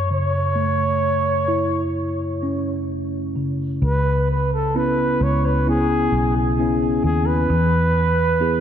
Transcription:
Already playing: tine electric piano F#2, flugelhorn C#5
0.10 tine electric piano C#3, flugelhorn C#5
0.55 tine electric piano A3
1.48 tine electric piano E4
2.42 tine electric piano C#4
3.36 tine electric piano C#3
3.82 fingered electric bass C#2, tine electric piano C#3, flugelhorn B4
4.31 flugelhorn B4
4.54 flugelhorn A4
4.75 tine electric piano B3 C#4 E4, flugelhorn B4
5.21 fingered electric bass C#2, flugelhorn C#5
5.46 flugelhorn B4
5.66 tine electric piano B3 C#4 E4, flugelhorn G#4
6.12 fingered electric bass B1
6.37 flugelhorn G#4
6.59 tine electric piano B3 C#4 E4
7.04 fingered electric bass D#2, flugelhorn G#4
7.26 flugelhorn B4
7.50 fingered electric bass E2, tine electric piano E3
8.40 tine electric piano B3 E4 G#4

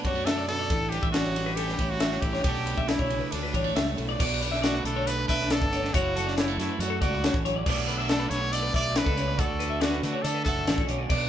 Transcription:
Already playing: clean electric guitar B2 D3 B3 D4
0.04 fingered electric bass F#2, clean electric guitar G3 C#5, trumpet F#4, kick, ride
0.15 clean electric guitar A3
0.25 clean electric guitar D3 E5, trumpet A4, snare, ride
0.38 clean electric guitar D5
0.48 clean electric guitar B2 B4, trumpet A4, ride
0.59 clean electric guitar D5
0.70 fingered electric bass A1, clean electric guitar A2 A4, kick, ride
0.89 clean electric guitar G3 B4, trumpet G4, ride
1.03 fingered electric bass A1, clean electric guitar E5, kick
1.11 clean electric guitar C#4 D5, trumpet F#4, snare, ride
1.24 clean electric guitar C#5
1.36 clean electric guitar G3, ride
1.46 clean electric guitar B4
1.54 clean electric guitar C#4 A4, trumpet G4, ride
1.68 clean electric guitar B4, snare
1.79 fingered electric bass A1, clean electric guitar E4 C#5, kick, ride
1.90 trumpet F#4
2.00 clean electric guitar G3 E5, snare, ride
2.11 clean electric guitar C#5, snare
2.21 fingered electric bass A1, clean electric guitar E3 A4, trumpet G4, kick, ride
2.33 clean electric guitar C#5, snare
2.44 fingered electric bass B1, clean electric guitar B2 D3 A3 A4, trumpet G4, kick, ride
2.49 clean electric guitar C#4 D4
2.66 clean electric guitar A3 B4, ride
2.77 fingered electric bass B1, clean electric guitar E5, kick
2.88 clean electric guitar B2 D5, trumpet E4, snare, ride
2.99 fingered electric bass B1, clean electric guitar C#5, kick
3.10 clean electric guitar C#3, ride
3.20 clean electric guitar B4
3.31 clean electric guitar D2 A4, fingered electric bass D2, trumpet D4, ride
3.43 clean electric guitar B4
3.53 fingered electric bass A1, clean electric guitar G3 C#5, kick, ride
3.64 clean electric guitar A3
3.76 fingered electric bass C#2, clean electric guitar G2 E5, snare, ride
3.87 clean electric guitar C#5
3.97 fingered electric bass B1, clean electric guitar A2 A4, ride
4.09 clean electric guitar D5
4.19 fingered electric bass B1, clean electric guitar B2 D4 D5, kick, crash
4.41 clean electric guitar D3 B4, closed hi-hat
4.52 clean electric guitar E5, snare
4.62 clean electric guitar A3 D5, trumpet F#4, snare, closed hi-hat
4.74 clean electric guitar B4
4.84 fingered electric bass B1, clean electric guitar D3, trumpet A4, closed hi-hat
4.96 clean electric guitar C#5
5.07 clean electric guitar A3 D5, trumpet B4, closed hi-hat
5.18 clean electric guitar B4
5.28 fingered electric bass B1, clean electric guitar D4 E5, trumpet B4, kick, closed hi-hat
5.40 snare
5.50 clean electric guitar B3 D5, trumpet A4, snare, closed hi-hat
5.62 fingered electric bass G1, clean electric guitar A4, kick
5.72 clean electric guitar D3 C#5, closed hi-hat
5.84 clean electric guitar D5, snare
5.94 fingered electric bass F#1, clean electric guitar F#2 E4 C#5, trumpet F#4, kick, closed hi-hat
6.16 clean electric guitar F#3 A4, closed hi-hat
6.27 clean electric guitar D5, snare
6.37 clean electric guitar G3 C#5, trumpet E4, snare, closed hi-hat
6.47 clean electric guitar A3 A4
6.57 fingered electric bass F#2, clean electric guitar F#3, trumpet E4, snare, closed hi-hat
6.69 clean electric guitar B4
6.79 fingered electric bass F#2, clean electric guitar A3 C#5, trumpet F#4, closed hi-hat
6.90 clean electric guitar A4
7.01 fingered electric bass C#2, clean electric guitar D4 D5, trumpet F#4, kick, closed hi-hat
7.14 clean electric guitar E4
7.23 clean electric guitar C#4 C#5, snare, closed hi-hat
7.34 fingered electric bass A1, clean electric guitar A4, kick
7.45 clean electric guitar F#3 C#5, closed hi-hat
7.56 clean electric guitar D5
7.66 fingered electric bass B1, clean electric guitar B2 D3 A3 B3 D4 D5, kick, crash
7.88 clean electric guitar D3 B4, closed hi-hat
7.98 clean electric guitar E5
8.08 clean electric guitar A3 D5, trumpet A4, snare, closed hi-hat
8.19 clean electric guitar B4
8.30 fingered electric bass B1, trumpet C#5, closed hi-hat
8.41 clean electric guitar C#5
8.52 clean electric guitar A3 D5, trumpet D5, closed hi-hat
8.63 clean electric guitar B4
8.74 fingered electric bass B1, clean electric guitar D4 E5, trumpet D5, kick, closed hi-hat
8.95 clean electric guitar B2 D5, trumpet B4, snare, closed hi-hat
9.06 fingered electric bass C#2, clean electric guitar A4, kick
9.17 clean electric guitar C#3 C#5, closed hi-hat
9.28 clean electric guitar D5
9.37 clean electric guitar D2 F#4 D5, fingered electric bass D2, trumpet A4, kick, closed hi-hat
9.59 clean electric guitar D3 B4, closed hi-hat
9.70 clean electric guitar E5
9.80 clean electric guitar A3 D5, trumpet F#4, snare, closed hi-hat
9.91 clean electric guitar B4
10.03 fingered electric bass D3, clean electric guitar D3, trumpet F#4, snare, closed hi-hat
10.13 clean electric guitar C#5
10.22 fingered electric bass D3, trumpet A4, clean electric guitar D5, closed hi-hat
10.26 clean electric guitar A3
10.34 clean electric guitar B4
10.44 fingered electric bass F#1, clean electric guitar F#4 E5, trumpet A4, kick, closed hi-hat
10.67 fingered electric bass A1, clean electric guitar C#4 D5, snare, closed hi-hat
10.78 clean electric guitar A4, kick
10.87 fingered electric bass B1, clean electric guitar D3 C#5, closed hi-hat
10.98 clean electric guitar D5
11.10 fingered electric bass B1, clean electric guitar B2 D4 D5, kick, crash

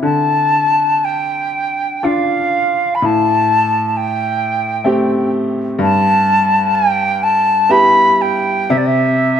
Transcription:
0.03 upright piano D3, flute A5
1.04 flute G5
2.03 upright piano D4 F4, flute F5
2.95 flute B5
3.02 upright piano A2, flute A5
3.88 flute A5
3.97 flute G5
4.84 upright piano A3 C4 G4
5.79 upright piano G2, flute A5
6.75 flute G5
7.23 flute A5
7.69 upright piano B3 E4 G4, flute B5
8.21 flute G5
8.70 upright piano C3, flute E5
8.78 flute D5
8.86 flute E5

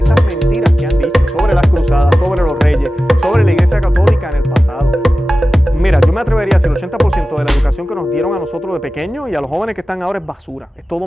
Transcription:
Already playing: ambient pad F4 A#4 D5, synth texture A#4
0.06 sub bass G2, high tom, shaker
0.17 kick, cross-stick, shaker
0.30 shaker
0.41 sub bass F1, closed hi-hat, high tom
0.54 closed hi-hat
0.66 kick, shaker
0.79 high tom, shaker
0.90 sub bass G1, closed hi-hat
1.03 closed hi-hat, high bongo
1.15 sub bass G1, kick, cross-stick, high tom, shaker
1.28 claves, shaker
1.39 sub bass F1, closed hi-hat, cowbell
1.52 sub bass G1, high tom, high bongo
1.63 kick, shaker
1.76 sub bass G1, high bongo, shaker
1.88 sub bass G1, closed hi-hat, high tom
2.01 sub bass G2, shaker
2.12 kick, cross-stick, shaker
2.25 high tom, shaker
2.37 sub bass F1, closed hi-hat
2.50 closed hi-hat
2.61 kick, high tom, claves, shaker
2.74 sub bass G1, high bongo, shaker
2.85 closed hi-hat, high bongo
2.98 closed hi-hat, high tom
3.10 kick, cross-stick, shaker
3.23 cowbell, shaker
3.34 sub bass G2, closed hi-hat, high tom
3.59 kick
3.71 sub bass G1, high tom, high bongo, shaker
3.83 sub bass G1, closed hi-hat
3.96 sub bass G2, claves, shaker
4.07 kick, cross-stick, high tom
4.20 shaker
4.32 sub bass F1, closed hi-hat
4.45 closed hi-hat, high tom
4.56 kick
4.69 shaker
4.81 sub bass G1, closed hi-hat, high tom
4.93 closed hi-hat, high bongo
5.05 sub bass G1, kick, cross-stick
5.18 high tom, shaker
5.29 sub bass F1, closed hi-hat, cowbell, claves
5.42 sub bass G1, high bongo
5.54 kick, high tom
5.67 sub bass G1, high bongo, shaker
5.78 sub bass G1, closed hi-hat
5.91 sub bass G2, high tom, shaker
6.02 kick, cross-stick
6.15 shaker
6.27 sub bass F1, closed hi-hat, high tom
6.40 closed hi-hat, shaker
6.51 kick
6.64 sub bass G1, high tom, high bongo, claves, shaker
6.76 closed hi-hat, high bongo
6.89 closed hi-hat, shaker
7.00 kick, cross-stick, high tom
7.13 sub bass F1, cowbell
7.25 closed hi-hat
7.37 high tom, shaker
7.49 sub bass G1, ambient pad F4, snare, clap
7.57 ambient pad A#4
7.64 ambient pad D5

